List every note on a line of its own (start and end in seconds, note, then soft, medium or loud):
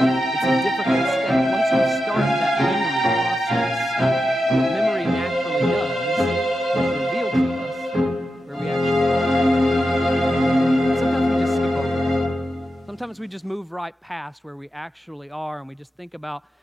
0.00 0.09 C2 medium
0.00 0.86 G5 medium
0.00 0.86 A#5 medium
0.42 0.51 C2 medium
0.42 0.50 C3 medium
0.42 0.50 C4 soft
0.42 0.50 E4 soft
0.85 0.94 C2 medium
0.85 0.94 C3 medium
0.85 0.94 C4 soft
0.85 0.94 E4 medium
0.85 1.07 F5 medium
0.85 1.07 G#5 medium
1.07 1.29 C#5 medium
1.07 1.29 F5 medium
1.28 1.37 C2 medium
1.28 1.37 C3 medium
1.28 1.36 C4 medium
1.28 1.36 E4 soft
1.28 2.15 E5 medium
1.28 2.15 G5 medium
1.71 1.80 C2 medium
1.71 1.80 C3 medium
1.71 1.79 C4 soft
1.71 1.79 E4 soft
2.15 2.23 C#2 medium
2.15 2.23 C#3 medium
2.15 2.24 G#3 soft
2.15 2.24 F4 soft
2.15 2.58 F5 medium
2.15 2.58 G#5 medium
2.58 2.68 C#2 soft
2.58 2.66 C#3 medium
2.58 2.67 G#3 soft
2.58 2.67 F4 soft
2.58 3.50 G5 medium
2.58 3.50 A#5 medium
3.04 3.12 A#1 soft
3.04 3.12 A#2 soft
3.04 3.12 C#4 soft
3.04 3.12 F4 soft
3.50 3.58 A#1 medium
3.50 3.58 A#2 soft
3.50 3.59 C#4 soft
3.50 3.58 F4 soft
3.50 3.99 F5 medium
3.50 3.99 G#5 medium
3.98 4.06 C2 medium
3.98 4.07 C3 medium
3.98 4.07 C4 soft
3.98 4.07 E4 soft
3.98 5.04 E5 medium
3.98 4.58 G5 medium
4.50 4.58 C2 soft
4.50 4.58 C3 soft
4.50 4.58 C4 soft
4.50 4.59 E4 soft
4.58 4.69 G#5 medium
4.69 4.81 G5 soft
4.82 4.93 F5 medium
4.92 5.04 G5 soft
5.04 5.12 F1 soft
5.04 5.12 F2 soft
5.04 5.13 C4 soft
5.04 5.13 G#4 soft
5.04 7.91 C5 medium
5.04 7.91 F5 medium
5.60 5.68 F1 soft
5.60 5.68 F2 soft
5.60 5.69 C4 soft
5.60 5.69 G#4 soft
6.17 6.26 F1 soft
6.17 6.25 F2 soft
6.17 6.27 C4 soft
6.17 6.26 G#4 soft
6.74 6.82 F1 soft
6.74 6.82 F2 soft
6.74 6.84 C4 soft
6.74 6.84 G#4 soft
7.33 7.41 F1 soft
7.33 7.41 F2 soft
7.33 7.42 C4 soft
7.33 7.42 G#4 soft
7.94 8.03 F1 soft
7.94 8.02 F2 soft
7.94 8.02 C4 soft
7.94 8.02 G#4 soft
8.55 12.12 F1 medium
8.55 12.13 F2 soft
8.55 12.13 C4 soft
8.55 12.13 G#4 soft
8.55 12.13 F5 medium